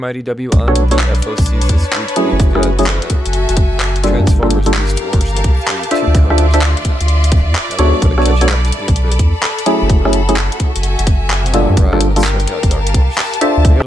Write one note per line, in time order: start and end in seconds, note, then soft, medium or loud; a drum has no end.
0.52 1.21 B1 loud
0.52 2.40 D4 medium
0.52 kick loud
0.52 closed hi-hat medium
0.68 0.83 B3 medium
0.68 0.83 D4 medium
0.68 0.83 F#4 medium
0.68 0.83 A4 medium
0.68 0.83 C#5 loud
0.68 cross-stick medium
0.75 3.16 B4 medium
0.75 closed hi-hat loud
0.91 0.99 B3 medium
0.91 0.99 D4 medium
0.91 0.99 F#4 medium
0.91 0.99 A4 medium
0.91 0.99 C#5 loud
0.91 closed hi-hat medium
0.99 clap loud
1.15 closed hi-hat soft
1.22 3.06 C#5 medium
1.22 closed hi-hat loud
1.32 2.40 A5 medium
1.38 1.68 B1 medium
1.38 kick loud
1.38 closed hi-hat medium
1.46 closed hi-hat medium
1.61 closed hi-hat medium
1.69 1.83 E2 medium
1.69 kick medium
1.69 closed hi-hat loud
1.93 clap loud
2.08 closed hi-hat soft
2.16 2.52 F#3 medium
2.16 2.52 A3 medium
2.16 2.52 C#4 medium
2.16 2.52 E4 medium
2.16 2.52 G#4 loud
2.16 closed hi-hat loud
2.32 3.00 F#1 loud
2.40 4.27 F#4 medium
2.40 kick loud
2.40 closed hi-hat medium
2.55 2.71 F#3 medium
2.55 2.71 A3 medium
2.55 2.71 C#4 medium
2.55 2.71 E4 medium
2.55 2.71 G#4 loud
2.55 cross-stick medium
2.63 closed hi-hat loud
2.79 2.86 F#3 medium
2.79 2.86 A3 medium
2.79 2.86 C#4 medium
2.79 2.86 E4 medium
2.79 2.86 G#4 loud
2.79 4.27 A4 medium
2.79 closed hi-hat medium
2.85 4.27 E5 medium
2.85 clap loud
3.02 closed hi-hat medium
3.10 kick medium
3.10 closed hi-hat loud
3.26 3.46 F#1 medium
3.26 4.27 G#5 medium
3.26 closed hi-hat medium
3.33 closed hi-hat medium
3.49 4.17 F#1 loud
3.49 closed hi-hat medium
3.57 kick loud
3.57 closed hi-hat loud
3.80 clap loud
3.96 closed hi-hat soft
4.04 4.39 G3 medium
4.04 4.39 A#3 medium
4.04 4.39 D4 medium
4.04 4.39 F4 medium
4.04 4.39 A4 loud
4.04 closed hi-hat loud
4.19 4.26 F#2 medium
4.27 4.96 G1 loud
4.27 6.79 G4 medium
4.27 kick loud
4.27 closed hi-hat medium
4.43 4.58 G3 medium
4.43 4.58 A#3 medium
4.43 4.58 D4 medium
4.43 4.58 F4 medium
4.43 4.58 A4 loud
4.43 cross-stick medium
4.50 closed hi-hat loud
4.66 4.73 G3 medium
4.66 4.73 A#3 medium
4.66 4.73 D4 medium
4.66 4.73 F4 medium
4.66 4.73 A4 loud
4.66 5.91 A#4 medium
4.66 closed hi-hat medium
4.74 clap loud
4.80 5.91 F5 medium
4.90 closed hi-hat soft
4.97 closed hi-hat loud
5.02 6.67 A5 medium
5.13 5.43 G1 medium
5.13 kick loud
5.13 closed hi-hat medium
5.21 closed hi-hat medium
5.36 closed hi-hat medium
5.44 5.58 C2 medium
5.44 kick medium
5.44 closed hi-hat loud
5.68 clap loud
5.83 closed hi-hat soft
5.91 6.27 D4 medium
5.91 6.27 F4 medium
5.91 8.02 F4 medium
5.91 6.27 A4 medium
5.91 6.27 C5 medium
5.91 6.27 E5 loud
5.91 closed hi-hat loud
5.97 9.90 D5 medium
6.07 6.75 D2 medium
6.13 8.79 E5 medium
6.13 kick loud
6.13 closed hi-hat medium
6.30 6.46 D4 medium
6.30 6.46 F4 medium
6.30 6.46 A4 medium
6.30 6.46 C5 medium
6.30 6.46 E5 loud
6.30 cross-stick medium
6.37 8.02 C6 medium
6.37 closed hi-hat loud
6.54 6.61 D4 medium
6.54 6.61 F4 medium
6.54 6.61 A4 medium
6.54 6.61 C5 medium
6.54 6.61 E5 loud
6.54 closed hi-hat medium
6.61 clap loud
6.77 closed hi-hat medium
6.85 kick medium
6.85 closed hi-hat loud
7.01 7.49 D2 medium
7.01 closed hi-hat medium
7.08 closed hi-hat medium
7.24 closed hi-hat medium
7.32 kick loud
7.32 closed hi-hat loud
7.48 7.55 F2 medium
7.55 clap loud
7.71 closed hi-hat soft
7.79 7.93 D2 loud
7.79 8.14 B3 medium
7.79 8.14 D4 medium
7.79 8.14 F#4 medium
7.79 8.14 A4 medium
7.79 8.14 C#5 loud
7.79 closed hi-hat loud
8.02 8.71 B1 loud
8.02 11.77 A4 medium
8.02 kick loud
8.02 closed hi-hat medium
8.18 8.33 B3 medium
8.18 8.33 D4 medium
8.18 8.33 F#4 medium
8.18 8.33 A4 medium
8.18 8.33 C#5 loud
8.18 cross-stick medium
8.26 closed hi-hat loud
8.41 8.49 B3 medium
8.41 8.49 D4 medium
8.41 8.49 F#4 medium
8.41 8.49 A4 medium
8.41 8.49 C#5 loud
8.41 10.66 B5 medium
8.41 closed hi-hat medium
8.49 clap loud
8.65 closed hi-hat soft
8.72 closed hi-hat medium
8.88 9.18 B1 medium
8.88 kick loud
8.88 closed hi-hat medium
8.96 closed hi-hat medium
9.12 closed hi-hat medium
9.19 9.33 E2 medium
9.19 kick medium
9.19 closed hi-hat loud
9.43 clap loud
9.59 closed hi-hat soft
9.66 10.02 F#3 medium
9.66 10.02 A3 medium
9.66 10.02 C#4 medium
9.66 10.02 E4 medium
9.66 10.02 G#4 loud
9.66 closed hi-hat loud
9.82 10.50 F#1 loud
9.89 11.77 F#4 medium
9.89 kick loud
9.89 closed hi-hat medium
10.05 10.21 F#3 medium
10.05 10.21 A3 medium
10.05 10.21 C#4 medium
10.05 10.21 E4 medium
10.05 10.21 G#4 loud
10.05 cross-stick medium
10.13 closed hi-hat loud
10.29 10.36 F#3 medium
10.29 10.36 A3 medium
10.29 10.36 C#4 medium
10.29 10.36 E4 medium
10.29 10.36 G#4 loud
10.29 closed hi-hat medium
10.36 clap loud
10.52 closed hi-hat medium
10.59 11.77 E5 medium
10.59 kick medium
10.59 closed hi-hat loud
10.76 10.96 F#1 medium
10.76 11.77 G#5 medium
10.76 closed hi-hat medium
10.83 closed hi-hat medium
10.99 11.67 F#1 medium
10.99 closed hi-hat medium
11.07 kick loud
11.07 closed hi-hat loud
11.30 clap loud
11.46 closed hi-hat soft
11.54 11.89 G3 medium
11.54 11.89 A#3 medium
11.54 11.89 D4 medium
11.54 11.89 F4 medium
11.54 11.89 A4 loud
11.54 closed hi-hat loud
11.69 11.76 F#2 medium
11.77 12.46 G1 loud
11.77 13.82 G4 medium
11.77 kick loud
11.77 closed hi-hat medium
11.93 12.08 G3 medium
11.93 12.08 A#3 medium
11.93 12.08 D4 medium
11.93 12.08 F4 medium
11.93 12.08 A4 loud
11.93 cross-stick medium
12.01 closed hi-hat loud
12.06 13.41 A#4 medium
12.16 12.24 G3 medium
12.16 12.24 A#3 medium
12.16 12.24 D4 medium
12.16 12.24 F4 medium
12.16 12.24 A4 loud
12.16 closed hi-hat medium
12.24 clap loud
12.40 closed hi-hat soft
12.46 13.41 F5 medium
12.46 13.82 A5 medium
12.46 closed hi-hat loud
12.63 12.93 G1 medium
12.63 kick medium
12.63 closed hi-hat medium
12.71 closed hi-hat medium
12.87 closed hi-hat medium
12.94 13.08 C2 medium
12.94 kick medium
12.94 closed hi-hat loud
13.18 clap loud
13.34 closed hi-hat medium
13.41 13.77 D4 loud
13.41 13.82 F4 medium
13.41 13.77 F4 medium
13.41 13.77 A4 medium
13.41 13.77 C5 medium
13.41 13.77 E5 loud
13.41 closed hi-hat loud
13.57 13.82 D2 loud
13.65 kick loud
13.65 closed hi-hat medium
13.70 13.82 D5 medium